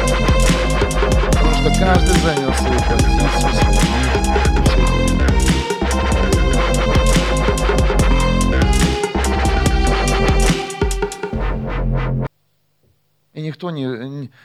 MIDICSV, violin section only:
0, 0, Header, 1, 2, 480
1, 0, Start_track
1, 0, Key_signature, -4, "minor"
1, 0, Tempo, 416667
1, 1528, Time_signature, 4, 2, 24, 8
1, 14133, End_track
2, 0, Start_track
2, 0, Title_t, "Violin section"
2, 0, Program_c, 0, 48
2, 0, Note_on_c, 0, 72, 106
2, 1439, Note_off_c, 0, 72, 0
2, 1527, Note_on_c, 0, 77, 107
2, 2160, Note_off_c, 0, 77, 0
2, 2246, Note_on_c, 0, 79, 103
2, 2880, Note_off_c, 0, 79, 0
2, 2967, Note_on_c, 0, 80, 103
2, 5280, Note_off_c, 0, 80, 0
2, 5365, Note_on_c, 0, 72, 104
2, 5999, Note_off_c, 0, 72, 0
2, 6086, Note_on_c, 0, 70, 98
2, 6719, Note_off_c, 0, 70, 0
2, 6808, Note_on_c, 0, 72, 105
2, 9120, Note_off_c, 0, 72, 0
2, 9207, Note_on_c, 0, 72, 106
2, 9840, Note_off_c, 0, 72, 0
2, 9925, Note_on_c, 0, 68, 100
2, 10559, Note_off_c, 0, 68, 0
2, 10646, Note_on_c, 0, 67, 109
2, 12959, Note_off_c, 0, 67, 0
2, 14133, End_track
0, 0, End_of_file